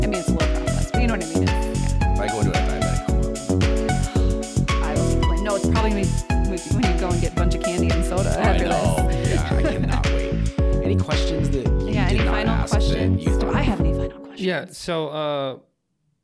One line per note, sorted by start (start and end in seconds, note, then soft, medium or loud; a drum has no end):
0.00 0.12 C#4 medium
0.00 0.12 D#4 medium
0.00 0.12 F#4 medium
0.00 0.12 B4 medium
0.00 0.12 D#5 medium
0.00 0.10 F#5 loud
0.00 closed hi-hat soft
0.00 shaker medium
0.14 0.41 E5 medium
0.14 open hi-hat medium
0.14 shaker medium
0.28 0.36 B1 loud
0.28 closed hi-hat medium
0.28 shaker medium
0.40 0.65 C#4 medium
0.40 0.65 D#4 medium
0.40 0.65 F#4 medium
0.40 0.65 B4 medium
0.40 0.68 D#5 medium
0.40 0.65 D#5 medium
0.40 kick loud
0.40 clap loud
0.40 shaker medium
0.55 closed hi-hat medium
0.55 shaker medium
0.67 0.84 F1 loud
0.67 0.79 E5 medium
0.67 open hi-hat medium
0.67 shaker medium
0.82 closed hi-hat medium
0.82 shaker medium
0.94 1.11 F#1 loud
0.94 1.19 A3 medium
0.94 1.19 C#4 medium
0.94 1.19 F#4 medium
0.94 1.19 A4 medium
0.94 1.19 C#5 medium
0.94 1.49 F#5 loud
0.94 kick loud
0.94 shaker medium
1.09 closed hi-hat medium
1.09 shaker medium
1.21 open hi-hat medium
1.21 shaker medium
1.35 1.51 F#2 loud
1.35 closed hi-hat medium
1.35 shaker medium
1.48 1.72 A3 medium
1.48 1.72 C#4 medium
1.48 1.72 F#4 medium
1.48 1.72 A4 medium
1.48 1.73 C#5 medium
1.48 2.03 A5 loud
1.48 kick loud
1.48 clap loud
1.48 shaker medium
1.62 closed hi-hat medium
1.62 shaker medium
1.75 2.03 F#1 medium
1.75 open hi-hat medium
1.75 shaker medium
1.89 closed hi-hat medium
1.89 shaker medium
2.01 2.18 F#2 loud
2.01 2.26 A3 medium
2.01 2.26 C#4 medium
2.01 2.26 F#4 medium
2.01 2.26 A4 medium
2.01 2.26 E5 medium
2.01 2.29 G#5 loud
2.01 kick loud
2.01 shaker medium
2.16 closed hi-hat medium
2.16 shaker soft
2.28 2.53 F#5 medium
2.28 open hi-hat medium
2.28 shaker medium
2.42 2.50 F#1 loud
2.42 closed hi-hat medium
2.42 shaker medium
2.55 2.79 A3 medium
2.55 2.80 C#4 medium
2.55 2.80 F#4 medium
2.55 2.80 A4 medium
2.55 2.80 E5 medium
2.55 2.83 F#5 loud
2.55 kick loud
2.55 clap loud
2.55 shaker medium
2.69 closed hi-hat medium
2.69 shaker medium
2.82 2.98 F1 medium
2.82 3.92 E5 loud
2.82 open hi-hat medium
2.82 shaker medium
2.96 closed hi-hat medium
2.96 shaker medium
3.08 3.25 F#1 loud
3.08 3.33 A3 medium
3.08 3.33 C#4 medium
3.08 3.33 F#4 medium
3.08 3.33 A4 medium
3.08 3.33 C#5 medium
3.08 kick loud
3.08 shaker medium
3.23 closed hi-hat medium
3.23 shaker medium
3.36 open hi-hat medium
3.36 shaker medium
3.49 3.66 F#2 loud
3.49 closed hi-hat medium
3.49 shaker medium
3.62 3.87 A3 loud
3.62 3.87 C#4 loud
3.62 3.87 F#4 loud
3.62 3.87 A4 loud
3.62 3.87 C#5 loud
3.62 kick loud
3.62 clap loud
3.62 shaker medium
3.77 closed hi-hat soft
3.77 shaker medium
3.89 4.05 F#1 medium
3.89 4.72 F#5 loud
3.89 open hi-hat medium
3.89 shaker medium
4.03 closed hi-hat medium
4.03 shaker medium
4.15 4.32 F#2 loud
4.15 4.40 A3 medium
4.15 4.40 C#4 medium
4.15 4.40 F#4 medium
4.15 4.40 A4 medium
4.15 4.40 C#5 loud
4.15 kick loud
4.15 shaker medium
4.30 closed hi-hat medium
4.30 shaker medium
4.43 open hi-hat medium
4.43 shaker medium
4.57 4.64 F#1 loud
4.57 closed hi-hat medium
4.57 shaker medium
4.69 4.94 A3 medium
4.69 4.94 C#4 medium
4.69 4.94 F#4 medium
4.69 4.94 A4 medium
4.69 4.94 C#5 medium
4.69 5.19 C#6 loud
4.69 kick loud
4.69 clap loud
4.69 shaker medium
4.84 closed hi-hat medium
4.84 shaker medium
4.96 5.28 E1 loud
4.96 5.61 B3 medium
4.96 5.61 E4 medium
4.96 5.61 F#4 medium
4.96 5.61 B4 medium
4.96 5.61 E5 medium
4.96 open hi-hat medium
4.96 shaker medium
5.10 closed hi-hat medium
5.10 shaker medium
5.23 5.78 B5 loud
5.23 kick loud
5.23 shaker medium
5.37 closed hi-hat medium
5.37 shaker medium
5.50 open hi-hat medium
5.50 shaker medium
5.64 5.80 E2 loud
5.64 closed hi-hat medium
5.64 shaker medium
5.76 6.01 B3 medium
5.76 6.01 E4 medium
5.76 6.01 F#4 medium
5.76 6.01 B4 medium
5.76 6.01 E5 medium
5.76 6.26 A5 loud
5.76 kick loud
5.76 clap loud
5.76 shaker medium
5.91 closed hi-hat medium
5.91 shaker medium
6.03 6.19 E1 loud
6.03 open hi-hat medium
6.03 shaker medium
6.18 closed hi-hat medium
6.18 shaker medium
6.30 6.46 E2 loud
6.30 6.54 B3 medium
6.30 6.54 E4 medium
6.30 6.55 F#4 medium
6.30 6.55 B4 medium
6.30 6.55 E5 medium
6.30 6.85 G#5 loud
6.30 kick loud
6.30 shaker medium
6.45 closed hi-hat soft
6.45 shaker soft
6.57 open hi-hat medium
6.57 shaker medium
6.71 6.79 E1 loud
6.71 closed hi-hat medium
6.71 shaker medium
6.83 7.08 B3 medium
6.83 7.08 E4 medium
6.83 7.08 F#4 medium
6.83 7.08 B4 medium
6.83 7.08 E5 loud
6.83 7.33 F#5 medium
6.83 kick loud
6.83 clap loud
6.83 shaker medium
6.98 closed hi-hat medium
6.98 shaker medium
7.10 7.27 D#1 loud
7.10 open hi-hat medium
7.10 shaker medium
7.25 closed hi-hat medium
7.25 shaker medium
7.37 7.53 E1 loud
7.37 7.62 B3 medium
7.37 7.62 E4 medium
7.37 7.62 F#4 medium
7.37 7.62 B4 medium
7.37 7.63 E5 loud
7.37 7.62 E5 medium
7.37 kick loud
7.37 shaker medium
7.51 closed hi-hat medium
7.51 shaker medium
7.64 7.90 E5 medium
7.64 open hi-hat medium
7.64 shaker medium
7.78 7.94 E2 loud
7.78 closed hi-hat medium
7.78 shaker medium
7.90 8.15 B3 medium
7.90 8.15 E4 medium
7.90 8.15 F#4 medium
7.90 8.15 B4 medium
7.90 8.46 E5 medium
7.90 8.15 E5 loud
7.90 kick loud
7.90 clap loud
7.90 shaker medium
8.05 closed hi-hat medium
8.05 shaker medium
8.17 8.34 E1 loud
8.17 open hi-hat medium
8.17 shaker medium
8.32 closed hi-hat medium
8.32 shaker medium
8.44 8.60 E2 medium
8.44 8.69 B3 medium
8.44 8.69 E4 medium
8.44 8.69 F#4 medium
8.44 8.69 B4 medium
8.44 8.69 E5 medium
8.44 8.69 F#5 medium
8.44 kick loud
8.44 high tom medium
8.44 shaker medium
8.59 closed hi-hat soft
8.59 high tom medium
8.59 shaker soft
8.71 8.77 E1 soft
8.71 8.83 F#5 medium
8.71 open hi-hat medium
8.71 mid tom medium
8.71 shaker medium
8.85 8.93 E1 medium
8.85 closed hi-hat medium
8.85 mid tom medium
8.85 shaker medium
8.98 9.07 E1 loud
8.98 9.22 B3 medium
8.98 9.22 E4 medium
8.98 9.22 F#4 medium
8.98 9.22 B4 medium
8.98 9.23 C#5 medium
8.98 9.36 F#5 medium
8.98 kick loud
8.98 mid tom medium
8.98 shaker medium
9.12 closed hi-hat medium
9.12 mid tom medium
9.12 shaker medium
9.25 9.41 F1 loud
9.25 floor tom loud
9.25 open hi-hat medium
9.25 shaker medium
9.39 closed hi-hat medium
9.39 floor tom loud
9.39 shaker medium
9.51 9.68 F#1 loud
9.51 9.76 C#4 loud
9.51 9.76 F#4 medium
9.51 9.76 A4 medium
9.51 9.76 C#5 loud
9.51 kick loud
9.65 closed hi-hat medium
9.78 10.03 F#1 medium
9.92 closed hi-hat medium
10.05 10.29 C#4 medium
10.05 10.30 F#4 medium
10.05 10.30 A4 medium
10.05 10.30 C#5 loud
10.05 kick loud
10.05 clap loud
10.19 closed hi-hat medium
10.32 10.48 A1 medium
10.46 closed hi-hat medium
10.58 10.83 C#4 medium
10.58 10.83 F#4 medium
10.58 10.83 A4 medium
10.58 10.83 C#5 loud
10.58 kick loud
10.73 10.80 F#1 loud
10.73 closed hi-hat soft
10.85 11.01 F#2 loud
10.99 closed hi-hat medium
11.12 11.37 C#4 loud
11.12 11.37 F#4 medium
11.12 11.37 A4 medium
11.12 11.37 C#5 loud
11.12 kick loud
11.12 clap loud
11.26 closed hi-hat medium
11.39 11.55 F1 medium
11.53 closed hi-hat medium
11.65 11.82 F#1 loud
11.65 11.90 C#4 medium
11.65 11.90 F#4 medium
11.65 11.90 A4 medium
11.65 11.90 B4 medium
11.65 kick loud
11.65 shaker medium
11.80 closed hi-hat medium
11.80 shaker medium
11.92 12.17 F#1 loud
11.92 open hi-hat medium
11.92 shaker medium
12.07 closed hi-hat medium
12.07 shaker medium
12.19 12.44 C#4 medium
12.19 12.44 F#4 medium
12.19 12.44 A4 medium
12.19 12.44 C#5 loud
12.19 kick loud
12.19 clap loud
12.19 shaker medium
12.34 closed hi-hat medium
12.34 shaker medium
12.46 12.62 A1 medium
12.46 open hi-hat medium
12.46 shaker medium
12.60 closed hi-hat medium
12.60 shaker medium
12.73 12.97 C#4 medium
12.73 12.97 F#4 medium
12.73 12.97 A4 medium
12.73 12.98 C#5 loud
12.73 kick loud
12.73 shaker medium
12.87 12.95 F#1 loud
12.87 closed hi-hat soft
12.87 shaker soft
13.00 13.16 F#2 loud
13.00 open hi-hat medium
13.00 shaker medium
13.14 closed hi-hat medium
13.14 shaker medium
13.26 13.51 C#4 loud
13.26 13.51 F#4 loud
13.26 13.51 A4 medium
13.26 13.51 B4 loud
13.26 kick loud
13.26 snare medium
13.26 shaker medium
13.41 snare medium
13.41 closed hi-hat medium
13.41 shaker medium
13.53 13.69 F1 medium
13.53 snare medium
13.53 open hi-hat medium
13.53 shaker medium
13.67 snare medium
13.67 closed hi-hat medium
13.67 shaker medium
13.80 14.05 F#1 loud
13.80 14.05 C#4 medium
13.80 14.05 F#4 medium
13.80 14.05 A4 medium
13.80 14.05 C#5 medium
13.80 kick loud
13.80 open hi-hat medium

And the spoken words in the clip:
I mean, it's a little processed, but you know what I mean. It's yeah. If I go into a diabetic coma, we'll know who to. I will take the blame. No, it's probably gonna be with when you go and get a bunch of candy and soda after I know. this. yeah, I cannot wait. Any questions that you yeah. did Any not final ask questions? that you Do thought I have any final questions? Yeah. So uh,